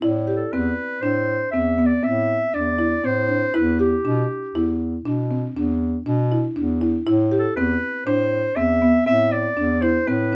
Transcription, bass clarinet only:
0, 0, Header, 1, 2, 480
1, 0, Start_track
1, 0, Key_signature, 0, "minor"
1, 0, Tempo, 502513
1, 23, Time_signature, 7, 2, 24, 8
1, 9886, End_track
2, 0, Start_track
2, 0, Title_t, "Bass clarinet"
2, 0, Program_c, 0, 71
2, 24, Note_on_c, 0, 45, 89
2, 425, Note_off_c, 0, 45, 0
2, 506, Note_on_c, 0, 40, 86
2, 705, Note_off_c, 0, 40, 0
2, 978, Note_on_c, 0, 45, 75
2, 1381, Note_off_c, 0, 45, 0
2, 1451, Note_on_c, 0, 40, 81
2, 1857, Note_off_c, 0, 40, 0
2, 1939, Note_on_c, 0, 45, 81
2, 2342, Note_off_c, 0, 45, 0
2, 2424, Note_on_c, 0, 40, 77
2, 2825, Note_off_c, 0, 40, 0
2, 2903, Note_on_c, 0, 45, 83
2, 3305, Note_off_c, 0, 45, 0
2, 3385, Note_on_c, 0, 40, 93
2, 3786, Note_off_c, 0, 40, 0
2, 3867, Note_on_c, 0, 47, 91
2, 4067, Note_off_c, 0, 47, 0
2, 4347, Note_on_c, 0, 40, 78
2, 4748, Note_off_c, 0, 40, 0
2, 4823, Note_on_c, 0, 47, 80
2, 5225, Note_off_c, 0, 47, 0
2, 5308, Note_on_c, 0, 40, 89
2, 5708, Note_off_c, 0, 40, 0
2, 5789, Note_on_c, 0, 47, 86
2, 6189, Note_off_c, 0, 47, 0
2, 6264, Note_on_c, 0, 40, 86
2, 6666, Note_off_c, 0, 40, 0
2, 6749, Note_on_c, 0, 45, 96
2, 7149, Note_off_c, 0, 45, 0
2, 7227, Note_on_c, 0, 40, 85
2, 7428, Note_off_c, 0, 40, 0
2, 7709, Note_on_c, 0, 45, 72
2, 8109, Note_off_c, 0, 45, 0
2, 8182, Note_on_c, 0, 40, 85
2, 8585, Note_off_c, 0, 40, 0
2, 8664, Note_on_c, 0, 45, 85
2, 9066, Note_off_c, 0, 45, 0
2, 9138, Note_on_c, 0, 40, 84
2, 9542, Note_off_c, 0, 40, 0
2, 9626, Note_on_c, 0, 45, 83
2, 9886, Note_off_c, 0, 45, 0
2, 9886, End_track
0, 0, End_of_file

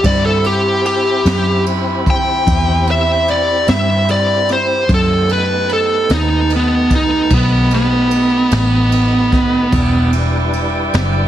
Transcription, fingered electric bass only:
0, 0, Header, 1, 2, 480
1, 0, Start_track
1, 0, Tempo, 806452
1, 27, Time_signature, 12, 3, 24, 8
1, 6709, End_track
2, 0, Start_track
2, 0, Title_t, "Fingered electric bass"
2, 0, Program_c, 0, 33
2, 22, Note_on_c, 0, 43, 88
2, 725, Note_off_c, 0, 43, 0
2, 745, Note_on_c, 0, 42, 83
2, 1446, Note_off_c, 0, 42, 0
2, 1469, Note_on_c, 0, 40, 83
2, 2168, Note_off_c, 0, 40, 0
2, 2192, Note_on_c, 0, 43, 102
2, 2890, Note_off_c, 0, 43, 0
2, 2911, Note_on_c, 0, 42, 91
2, 3609, Note_off_c, 0, 42, 0
2, 3632, Note_on_c, 0, 39, 89
2, 4329, Note_off_c, 0, 39, 0
2, 4347, Note_on_c, 0, 35, 81
2, 5047, Note_off_c, 0, 35, 0
2, 5071, Note_on_c, 0, 33, 98
2, 5768, Note_off_c, 0, 33, 0
2, 5787, Note_on_c, 0, 28, 98
2, 6486, Note_off_c, 0, 28, 0
2, 6512, Note_on_c, 0, 30, 90
2, 6709, Note_off_c, 0, 30, 0
2, 6709, End_track
0, 0, End_of_file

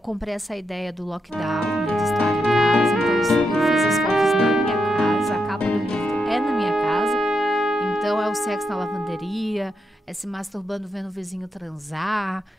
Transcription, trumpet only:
0, 0, Header, 1, 2, 480
1, 0, Start_track
1, 0, Key_signature, -4, "major"
1, 0, Tempo, 557621
1, 1144, Time_signature, 2, 2, 24, 8
1, 3526, Tempo, 592300
1, 4486, Tempo, 657174
1, 6886, Tempo, 672646
1, 9048, End_track
2, 0, Start_track
2, 0, Title_t, "Trumpet"
2, 0, Program_c, 0, 56
2, 1133, Note_on_c, 0, 63, 68
2, 1587, Note_off_c, 0, 63, 0
2, 1605, Note_on_c, 0, 68, 67
2, 2057, Note_off_c, 0, 68, 0
2, 2085, Note_on_c, 0, 68, 89
2, 2550, Note_on_c, 0, 70, 79
2, 2563, Note_off_c, 0, 68, 0
2, 2923, Note_off_c, 0, 70, 0
2, 3027, Note_on_c, 0, 63, 89
2, 3504, Note_on_c, 0, 67, 83
2, 3517, Note_off_c, 0, 63, 0
2, 3962, Note_off_c, 0, 67, 0
2, 3967, Note_on_c, 0, 68, 70
2, 4692, Note_off_c, 0, 68, 0
2, 4952, Note_on_c, 0, 68, 67
2, 7386, Note_off_c, 0, 68, 0
2, 9048, End_track
0, 0, End_of_file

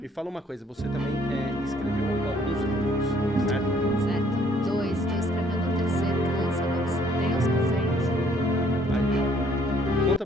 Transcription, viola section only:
0, 0, Header, 1, 2, 480
1, 0, Start_track
1, 0, Tempo, 1048951
1, 360, Time_signature, 4, 2, 24, 8
1, 838, Tempo, 1022147
1, 2278, Tempo, 995025
1, 4817, End_track
2, 0, Start_track
2, 0, Title_t, "Viola section"
2, 0, Program_c, 0, 48
2, 359, Note_on_c, 0, 58, 25
2, 359, Note_on_c, 0, 65, 25
2, 820, Note_off_c, 0, 58, 0
2, 820, Note_off_c, 0, 65, 0
2, 838, Note_on_c, 0, 65, 26
2, 839, Note_on_c, 0, 56, 25
2, 1077, Note_off_c, 0, 65, 0
2, 1082, Note_on_c, 0, 67, 29
2, 1312, Note_off_c, 0, 56, 0
2, 1316, Note_on_c, 0, 68, 31
2, 1318, Note_on_c, 0, 56, 28
2, 1323, Note_off_c, 0, 67, 0
2, 1787, Note_off_c, 0, 56, 0
2, 1798, Note_on_c, 0, 58, 28
2, 2258, Note_off_c, 0, 68, 0
2, 2277, Note_on_c, 0, 57, 29
2, 2277, Note_on_c, 0, 65, 27
2, 2279, Note_off_c, 0, 58, 0
2, 2756, Note_off_c, 0, 57, 0
2, 2761, Note_on_c, 0, 55, 34
2, 3000, Note_off_c, 0, 55, 0
2, 3000, Note_on_c, 0, 53, 35
2, 3230, Note_off_c, 0, 65, 0
2, 3236, Note_on_c, 0, 57, 36
2, 3236, Note_on_c, 0, 65, 35
2, 3237, Note_off_c, 0, 53, 0
2, 3471, Note_off_c, 0, 65, 0
2, 3478, Note_on_c, 0, 67, 35
2, 3718, Note_off_c, 0, 57, 0
2, 3719, Note_off_c, 0, 67, 0
2, 3719, Note_on_c, 0, 58, 34
2, 3720, Note_on_c, 0, 65, 31
2, 3962, Note_off_c, 0, 58, 0
2, 3962, Note_on_c, 0, 57, 36
2, 4201, Note_off_c, 0, 65, 0
2, 4204, Note_off_c, 0, 57, 0
2, 4207, Note_on_c, 0, 56, 35
2, 4207, Note_on_c, 0, 65, 32
2, 4673, Note_off_c, 0, 65, 0
2, 4674, Note_off_c, 0, 56, 0
2, 4679, Note_on_c, 0, 68, 38
2, 4680, Note_on_c, 0, 67, 39
2, 4817, Note_off_c, 0, 67, 0
2, 4817, Note_off_c, 0, 68, 0
2, 4817, End_track
0, 0, End_of_file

